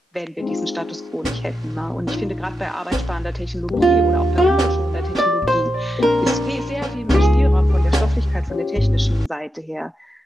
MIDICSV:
0, 0, Header, 1, 6, 480
1, 0, Start_track
1, 0, Key_signature, -3, "major"
1, 0, Tempo, 834492
1, 239, Time_signature, 4, 2, 24, 8
1, 5325, End_track
2, 0, Start_track
2, 0, Title_t, "Hollow-body jazz guitar"
2, 0, Program_c, 0, 26
2, 2199, Note_on_c, 0, 65, 73
2, 2504, Note_off_c, 0, 65, 0
2, 2518, Note_on_c, 0, 67, 63
2, 2980, Note_off_c, 0, 67, 0
2, 2982, Note_on_c, 0, 74, 68
2, 3137, Note_off_c, 0, 74, 0
2, 3149, Note_on_c, 0, 72, 72
2, 3460, Note_off_c, 0, 72, 0
2, 3467, Note_on_c, 0, 70, 74
2, 4108, Note_on_c, 0, 68, 65
2, 4113, Note_off_c, 0, 70, 0
2, 4549, Note_off_c, 0, 68, 0
2, 5325, End_track
3, 0, Start_track
3, 0, Title_t, "Grand piano"
3, 0, Program_c, 1, 0
3, 219, Note_on_c, 1, 56, 40
3, 239, Note_on_c, 1, 60, 37
3, 262, Note_on_c, 1, 63, 36
3, 278, Note_on_c, 1, 65, 45
3, 340, Control_c, 1, 64, 127
3, 1195, Note_off_c, 1, 63, 0
3, 1204, Note_on_c, 1, 63, 33
3, 1213, Note_off_c, 1, 65, 0
3, 1222, Note_on_c, 1, 65, 34
3, 2130, Note_on_c, 1, 55, 42
3, 2147, Note_off_c, 1, 56, 0
3, 2148, Note_on_c, 1, 58, 39
3, 2157, Note_off_c, 1, 60, 0
3, 2160, Note_off_c, 1, 63, 0
3, 2164, Control_c, 1, 64, 0
3, 2168, Note_on_c, 1, 62, 39
3, 2169, Note_off_c, 1, 65, 0
3, 2188, Note_on_c, 1, 65, 47
3, 2275, Control_c, 1, 64, 127
3, 3434, Note_off_c, 1, 58, 0
3, 3443, Note_on_c, 1, 58, 40
3, 3448, Note_on_c, 1, 60, 37
3, 3452, Note_off_c, 1, 62, 0
3, 3461, Note_on_c, 1, 62, 43
3, 4065, Note_off_c, 1, 55, 0
3, 4071, Note_on_c, 1, 56, 38
3, 4082, Note_off_c, 1, 58, 0
3, 4083, Note_on_c, 1, 59, 33
3, 4085, Note_off_c, 1, 60, 0
3, 4086, Control_c, 1, 64, 0
3, 4088, Note_on_c, 1, 63, 34
3, 4091, Note_off_c, 1, 62, 0
3, 4092, Note_off_c, 1, 65, 0
3, 4101, Note_on_c, 1, 65, 40
3, 4169, Control_c, 1, 64, 127
3, 4887, Note_off_c, 1, 65, 0
3, 4889, Note_on_c, 1, 61, 36
3, 4896, Note_on_c, 1, 65, 36
3, 4911, Note_on_c, 1, 67, 41
3, 5325, Note_off_c, 1, 56, 0
3, 5325, Note_off_c, 1, 59, 0
3, 5325, Note_off_c, 1, 61, 0
3, 5325, Note_off_c, 1, 63, 0
3, 5325, Note_off_c, 1, 65, 0
3, 5325, Note_off_c, 1, 67, 0
3, 5325, End_track
4, 0, Start_track
4, 0, Title_t, "Upright bass"
4, 0, Program_c, 2, 32
4, 715, Note_on_c, 2, 34, 57
4, 1520, Note_off_c, 2, 34, 0
4, 1681, Note_on_c, 2, 34, 55
4, 2136, Note_off_c, 2, 34, 0
4, 2167, Note_on_c, 2, 39, 72
4, 2937, Note_off_c, 2, 39, 0
4, 3118, Note_on_c, 2, 34, 65
4, 4055, Note_off_c, 2, 34, 0
4, 4078, Note_on_c, 2, 37, 75
4, 4850, Note_off_c, 2, 37, 0
4, 5039, Note_on_c, 2, 32, 69
4, 5325, Note_off_c, 2, 32, 0
4, 5325, End_track
5, 0, Start_track
5, 0, Title_t, "Muted upright bass strokes"
5, 2964, Note_on_c, 9, 29, 27
5, 3021, Note_off_c, 9, 29, 0
5, 4874, Note_on_c, 9, 29, 30
5, 4932, Note_off_c, 9, 29, 0
5, 5325, End_track
6, 0, Start_track
6, 0, Title_t, "Drums"
6, 238, Note_on_c, 9, 25, 26
6, 720, Note_on_c, 9, 38, 31
6, 720, Note_on_c, 9, 44, 42
6, 777, Note_off_c, 9, 38, 0
6, 777, Note_off_c, 9, 44, 0
6, 1192, Note_off_c, 9, 25, 0
6, 1192, Note_on_c, 9, 25, 29
6, 1192, Note_on_c, 9, 38, 20
6, 1250, Note_off_c, 9, 38, 0
6, 1677, Note_on_c, 9, 38, 34
6, 1677, Note_on_c, 9, 44, 43
6, 1735, Note_off_c, 9, 38, 0
6, 1735, Note_off_c, 9, 44, 0
6, 2161, Note_off_c, 9, 25, 0
6, 2161, Note_on_c, 9, 25, 26
6, 2638, Note_on_c, 9, 38, 36
6, 2638, Note_on_c, 9, 44, 44
6, 2695, Note_off_c, 9, 38, 0
6, 2695, Note_off_c, 9, 44, 0
6, 2961, Note_on_c, 9, 38, 25
6, 3019, Note_off_c, 9, 38, 0
6, 3126, Note_off_c, 9, 25, 0
6, 3126, Note_on_c, 9, 25, 33
6, 3602, Note_on_c, 9, 38, 36
6, 3602, Note_on_c, 9, 44, 38
6, 3660, Note_off_c, 9, 38, 0
6, 3660, Note_off_c, 9, 44, 0
6, 3923, Note_on_c, 9, 38, 23
6, 3980, Note_off_c, 9, 38, 0
6, 4079, Note_off_c, 9, 25, 0
6, 4079, Note_on_c, 9, 25, 26
6, 4079, Note_on_c, 9, 38, 23
6, 4137, Note_off_c, 9, 38, 0
6, 4562, Note_on_c, 9, 38, 40
6, 4562, Note_on_c, 9, 44, 53
6, 4620, Note_off_c, 9, 38, 0
6, 4620, Note_off_c, 9, 44, 0
6, 5042, Note_off_c, 9, 25, 0
6, 5042, Note_on_c, 9, 25, 34
6, 5325, Note_off_c, 9, 25, 0
6, 5325, End_track
0, 0, End_of_file